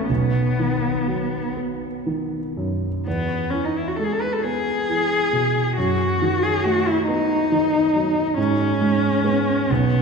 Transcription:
0.00 0.12 A1 soft
0.00 0.12 F#3 soft
0.00 0.11 A3 soft
0.00 0.11 C#4 soft
0.09 3.02 B1 soft
0.09 1.54 B3 medium
0.60 1.38 D#3 soft
1.08 1.86 F#3 soft
1.57 2.37 B3 soft
2.06 2.87 D#3 soft
2.57 3.06 F#2 soft
3.06 5.73 E2 soft
3.06 3.51 B3 medium
3.50 4.26 E3 soft
3.50 3.66 C#4 soft
3.65 3.79 D#4 soft
3.78 3.89 E4 soft
3.88 3.97 F#4 soft
3.96 4.70 G#3 soft
3.96 4.05 A4 soft
4.03 4.14 G#4 soft
4.12 4.22 A4 soft
4.21 4.34 B4 soft
4.32 4.45 A4 soft
4.43 5.14 B3 soft
4.43 5.76 G#4 medium
4.89 5.59 E3 soft
5.33 5.77 B2 soft
5.76 8.34 F#2 soft
5.76 6.44 F#4 medium
6.22 6.91 D#3 soft
6.42 6.65 G#4 medium
6.64 7.34 A3 soft
6.64 6.88 F#4 medium
6.87 7.06 E4 medium
7.07 7.78 B3 soft
7.07 8.34 D#4 medium
7.52 8.21 D#3 soft
7.96 8.38 F#3 soft
8.38 9.66 G#2 soft
8.38 9.73 C#4 medium
8.81 9.22 G#3 soft
9.24 9.65 G#3 soft
9.24 9.66 B3 soft
9.70 10.02 B1 soft
9.70 10.02 B3 medium

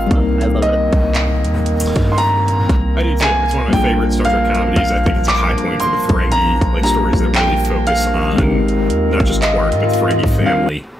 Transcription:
0.00 3.56 C4 medium
0.00 0.66 F5 medium
0.07 3.67 G3 medium
0.07 3.68 C4 medium
0.11 0.89 C2 loud
0.11 3.56 D#3 medium
0.11 3.69 A#3 medium
0.11 8.35 A#3 medium
0.11 3.70 D#4 medium
0.11 10.69 A#4 medium
0.11 kick loud
0.11 closed hi-hat medium
0.15 3.71 A#4 medium
0.41 closed hi-hat soft
0.62 2.16 D#5 medium
0.62 closed hi-hat medium
0.93 1.46 C2 loud
0.93 kick medium
0.93 closed hi-hat soft
1.15 clap loud
1.15 closed hi-hat medium
1.44 1.94 D#2 medium
1.44 closed hi-hat soft
1.66 closed hi-hat medium
1.96 2.67 G2 medium
1.96 kick medium
1.96 closed hi-hat soft
2.12 2.18 C6 medium
2.18 3.24 A#5 loud
2.18 closed hi-hat medium
2.48 closed hi-hat medium
2.69 3.69 C2 medium
2.69 kick medium
2.69 closed hi-hat medium
3.21 3.75 G#5 loud
3.21 clap loud
3.21 closed hi-hat medium
3.51 closed hi-hat medium
3.68 6.77 G3 medium
3.68 6.78 A#3 medium
3.73 4.72 A#1 loud
3.73 8.35 F3 medium
3.73 6.79 D4 medium
3.73 8.35 D4 medium
3.73 6.80 F4 medium
3.73 4.21 G5 loud
3.73 kick loud
3.73 closed hi-hat medium
3.77 3.83 G#4 medium
3.84 6.85 A#4 medium
4.25 4.75 F5 loud
4.25 closed hi-hat medium
4.55 closed hi-hat soft
4.76 5.05 A#1 loud
4.76 5.30 F5 medium
4.76 kick medium
4.76 closed hi-hat medium
5.06 5.56 A#1 loud
5.06 kick medium
5.06 closed hi-hat soft
5.28 5.81 D6 loud
5.28 clap loud
5.28 closed hi-hat medium
5.58 closed hi-hat soft
5.80 6.28 C6 medium
5.80 closed hi-hat medium
6.09 6.59 A#1 loud
6.09 kick medium
6.09 closed hi-hat soft
6.32 6.82 A#5 loud
6.32 closed hi-hat medium
6.61 7.11 A#1 loud
6.61 kick medium
6.61 closed hi-hat soft
6.81 8.37 G3 soft
6.81 8.38 A#3 soft
6.81 8.38 D4 soft
6.81 8.39 F4 soft
6.81 7.37 A#5 medium
6.81 closed hi-hat medium
6.85 8.39 G4 medium
7.13 8.34 A#1 medium
7.13 kick medium
7.34 7.83 G5 loud
7.34 clap loud
7.34 closed hi-hat medium
7.65 closed hi-hat medium
7.87 9.47 F5 loud
7.87 closed hi-hat medium
8.34 10.39 G#3 medium
8.34 10.40 C4 medium
8.38 8.92 G#1 loud
8.38 10.28 D#3 medium
8.38 10.28 G#3 medium
8.38 10.28 C4 medium
8.38 10.41 D#4 medium
8.38 10.42 G4 medium
8.38 kick loud
8.38 closed hi-hat medium
8.43 10.43 A#4 medium
8.68 closed hi-hat soft
8.90 9.19 D#2 loud
8.90 closed hi-hat medium
9.20 9.73 G#1 loud
9.20 kick medium
9.20 closed hi-hat soft
9.42 10.42 D#5 medium
9.42 clap loud
9.42 closed hi-hat medium
9.72 10.21 G#2 medium
9.72 closed hi-hat soft
9.93 closed hi-hat medium
10.11 closed hi-hat soft
10.23 10.44 G#2 loud
10.23 kick medium
10.28 closed hi-hat soft
10.41 10.69 G3 medium
10.41 10.69 C4 medium
10.45 10.69 F3 medium
10.45 10.69 A#3 medium
10.45 10.69 C4 medium
10.45 10.69 D4 medium
10.45 10.69 F4 medium
10.45 10.69 F5 medium
10.50 10.69 A#4 medium

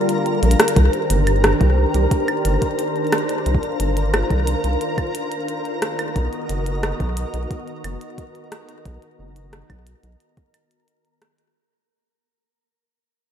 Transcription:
0.00 0.72 D3 medium
0.00 0.72 G3 medium
0.00 0.72 F4 medium
0.00 0.72 A#4 medium
0.00 0.75 A#4 medium
0.00 0.75 A#5 medium
0.09 closed hi-hat medium
0.26 closed hi-hat soft
0.43 0.55 A#1 medium
0.43 closed hi-hat medium
0.51 closed hi-hat medium
0.60 cross-stick loud
0.60 closed hi-hat medium
0.68 closed hi-hat medium
0.76 0.89 C2 loud
0.76 6.12 D#3 medium
0.76 6.12 D4 medium
0.76 3.43 G4 medium
0.76 11.56 A#4 medium
0.76 6.12 C5 medium
0.76 11.56 A#5 medium
0.76 kick loud
0.76 closed hi-hat medium
0.93 closed hi-hat soft
1.10 1.54 G1 medium
1.10 closed hi-hat loud
1.27 closed hi-hat medium
1.27 claves medium
1.44 cross-stick loud
1.44 closed hi-hat medium
1.61 1.86 C2 medium
1.61 kick loud
1.61 closed hi-hat soft
1.94 2.07 C2 medium
1.94 closed hi-hat medium
2.11 kick loud
2.11 closed hi-hat medium
2.28 closed hi-hat soft
2.28 claves medium
2.45 2.58 G1 loud
2.45 closed hi-hat medium
2.62 kick medium
2.62 closed hi-hat medium
2.79 closed hi-hat medium
2.96 closed hi-hat soft
3.07 closed hi-hat soft
3.12 cross-stick loud
3.12 closed hi-hat loud
3.12 claves medium
3.18 closed hi-hat soft
3.29 closed hi-hat medium
3.46 3.59 C2 loud
3.46 6.13 F4 medium
3.46 closed hi-hat medium
3.55 kick loud
3.63 closed hi-hat soft
3.80 4.23 G1 loud
3.80 closed hi-hat medium
3.97 closed hi-hat medium
4.14 cross-stick loud
4.14 closed hi-hat medium
4.14 claves medium
4.30 4.55 C2 medium
4.30 kick loud
4.30 closed hi-hat soft
4.47 closed hi-hat loud
4.64 4.77 C2 medium
4.64 closed hi-hat medium
4.81 closed hi-hat medium
4.98 kick loud
4.98 closed hi-hat soft
4.98 claves medium
5.15 closed hi-hat loud
5.32 closed hi-hat medium
5.48 closed hi-hat medium
5.65 closed hi-hat soft
5.82 cross-stick loud
5.82 closed hi-hat medium
5.99 closed hi-hat medium
5.99 claves medium
6.16 6.28 B1 medium
6.16 11.51 D#3 medium
6.16 11.51 B3 medium
6.16 11.51 F#4 medium
6.16 11.51 D#5 medium
6.16 kick loud
6.16 closed hi-hat medium
6.33 closed hi-hat soft
6.49 6.93 F#1 medium
6.49 closed hi-hat medium
6.66 closed hi-hat medium
6.83 cross-stick loud
6.83 closed hi-hat medium
6.83 claves soft
7.00 7.25 B1 medium
7.00 kick loud
7.00 closed hi-hat soft
7.17 closed hi-hat medium
7.34 7.46 B1 medium
7.34 closed hi-hat medium
7.51 kick loud
7.51 closed hi-hat soft
7.68 closed hi-hat soft
7.84 7.97 F#1 medium
7.84 closed hi-hat medium
7.84 claves medium
8.01 closed hi-hat medium
8.18 kick medium
8.18 closed hi-hat soft
8.35 closed hi-hat soft
8.52 cross-stick loud
8.52 closed hi-hat medium
8.69 closed hi-hat medium
8.85 8.98 B1 medium
8.85 kick loud
8.85 closed hi-hat medium
9.02 closed hi-hat soft
9.19 9.63 F#1 medium
9.36 closed hi-hat soft
9.53 cross-stick loud
9.53 closed hi-hat soft
9.70 9.95 B1 medium
9.70 kick loud
9.70 closed hi-hat soft
9.70 claves medium
9.87 closed hi-hat medium
10.03 10.16 B1 medium
10.03 closed hi-hat medium
10.20 closed hi-hat medium
10.37 kick loud
10.37 closed hi-hat soft
10.54 closed hi-hat medium
10.54 claves soft
10.71 closed hi-hat medium
10.88 closed hi-hat soft
11.05 closed hi-hat soft
11.22 cross-stick loud
11.22 closed hi-hat medium
11.38 closed hi-hat soft

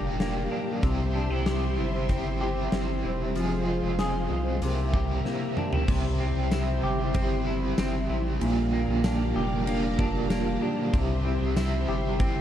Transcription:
0.00 0.47 F1 medium
0.00 0.83 A#2 medium
0.00 0.83 F3 soft
0.00 0.19 A#3 medium
0.00 0.84 A#3 soft
0.00 0.50 D4 medium
0.00 0.83 F4 medium
0.00 0.87 G4 medium
0.00 1.46 G4 medium
0.00 3.32 G4 medium
0.00 0.80 D5 medium
0.00 0.80 F5 medium
0.00 0.81 A#5 medium
0.20 0.89 A#3 medium
0.20 snare loud
0.20 closed hi-hat medium
0.52 0.89 D4 medium
0.82 1.28 C2 loud
0.82 2.09 C3 medium
0.82 3.36 C3 medium
0.82 2.07 G3 medium
0.82 2.09 C4 medium
0.82 5.84 C5 medium
0.82 3.33 E5 medium
0.82 3.33 C6 medium
0.82 kick loud
0.82 closed hi-hat medium
0.86 2.10 E4 medium
0.86 2.11 G4 medium
1.15 1.30 D4 medium
1.30 1.79 C2 loud
1.30 1.77 E4 soft
1.46 2.40 G4 medium
1.46 snare loud
1.46 closed hi-hat medium
1.77 2.68 G1 medium
1.77 3.03 E4 medium
2.08 2.40 G3 medium
2.08 2.72 C4 medium
2.08 2.41 C4 medium
2.08 2.41 E4 medium
2.08 2.39 G4 medium
2.08 kick medium
2.08 closed hi-hat medium
2.40 3.37 C4 soft
2.40 3.36 E4 soft
2.40 3.35 G4 medium
2.40 3.42 G4 medium
2.72 3.02 G1 loud
2.72 5.25 C4 medium
2.72 snare loud
2.72 closed hi-hat medium
3.04 3.34 E1 medium
3.04 3.42 E4 medium
3.34 3.81 F1 loud
3.34 4.61 F2 medium
3.34 4.62 C3 medium
3.34 4.68 F3 medium
3.34 4.61 F3 medium
3.34 4.63 G#3 medium
3.34 4.61 G#4 medium
3.34 4.61 F5 medium
3.34 4.61 C6 medium
3.34 closed hi-hat medium
3.39 4.64 C4 medium
3.39 4.64 G#4 medium
3.67 4.30 F4 medium
3.83 4.28 F1 loud
3.99 4.68 G#4 medium
3.99 snare loud
3.99 closed hi-hat medium
4.30 4.60 C2 medium
4.30 4.68 F4 medium
4.61 5.22 C2 loud
4.61 5.87 C3 medium
4.61 4.93 G3 medium
4.61 4.94 A#3 medium
4.61 4.94 E4 medium
4.61 5.87 G4 medium
4.61 5.87 E5 medium
4.61 5.87 A#5 medium
4.61 closed hi-hat medium
4.65 4.92 G4 medium
4.93 5.89 A#3 soft
4.93 5.91 E4 soft
4.93 5.92 G4 medium
4.93 6.83 G4 medium
4.93 kick medium
5.25 5.95 A#3 medium
5.25 snare medium
5.57 5.73 D4 medium
5.57 mid tom medium
5.73 5.95 E4 soft
5.73 floor tom medium
5.87 6.33 C2 medium
5.87 7.12 C3 medium
5.87 8.41 C3 medium
5.87 7.14 G3 medium
5.87 7.15 C4 medium
5.87 8.38 G4 medium
5.87 8.38 C5 medium
5.87 8.38 E5 medium
5.87 8.38 C6 loud
5.87 kick loud
5.87 crash loud
5.91 7.16 E4 medium
5.91 7.18 G4 loud
6.20 7.14 C4 medium
6.36 6.81 C2 loud
6.51 7.45 E4 medium
6.51 snare loud
6.51 ride medium
6.51 tambourine medium
6.83 7.74 G1 medium
6.83 9.36 G4 medium
7.13 8.40 C3 loud
7.13 8.42 G3 medium
7.13 7.77 C4 medium
7.13 8.42 C4 loud
7.13 kick medium
7.13 ride medium
7.17 8.42 E4 loud
7.17 8.44 G4 medium
7.47 8.09 E4 medium
7.78 8.08 G1 medium
7.78 8.48 C4 medium
7.78 snare loud
7.78 ride medium
7.78 tambourine medium
8.09 8.39 A1 medium
8.09 8.47 E4 medium
8.39 8.86 A#1 loud
8.39 9.64 A#2 medium
8.39 10.94 A#2 medium
8.39 9.66 D3 medium
8.39 9.67 F3 medium
8.39 9.68 A#3 medium
8.39 12.41 G4 medium
8.39 10.91 D5 medium
8.39 10.91 F5 medium
8.39 10.91 A#5 loud
8.39 ride medium
8.44 9.69 F4 medium
8.44 9.71 G4 loud
8.73 9.66 A#3 medium
8.88 9.33 A#1 loud
9.04 9.98 D4 medium
9.04 snare loud
9.04 ride medium
9.04 tambourine medium
9.36 10.58 F1 medium
9.36 11.88 G4 medium
9.66 10.93 A#2 medium
9.66 10.93 D3 medium
9.66 10.94 F3 loud
9.66 10.30 A#3 medium
9.66 10.94 A#3 loud
9.66 ride medium
9.70 10.95 F4 medium
9.70 12.41 G4 loud
9.99 10.61 D4 medium
9.99 kick loud
10.30 11.00 A#3 medium
10.30 snare loud
10.30 ride medium
10.30 tambourine medium
10.62 11.00 D4 medium
10.93 11.39 C2 loud
10.93 11.55 C3 medium
10.93 12.41 C3 medium
10.93 11.56 G3 medium
10.93 11.58 C4 medium
10.93 11.58 E4 medium
10.93 12.41 C5 medium
10.93 12.41 E5 medium
10.93 12.41 C6 loud
10.93 kick loud
10.93 ride medium
11.25 12.19 C4 medium
11.41 11.86 C2 loud
11.56 12.18 C3 medium
11.56 12.18 G3 medium
11.56 12.20 C4 medium
11.56 12.41 E4 medium
11.56 12.20 E4 medium
11.56 snare loud
11.56 ride medium
11.56 tambourine medium
11.89 12.41 G1 medium
11.89 12.41 G4 medium
12.19 12.41 C3 medium
12.19 12.41 G3 medium
12.19 12.41 C4 medium
12.19 12.41 C4 loud
12.19 12.41 E4 medium
12.19 kick medium
12.19 ride medium

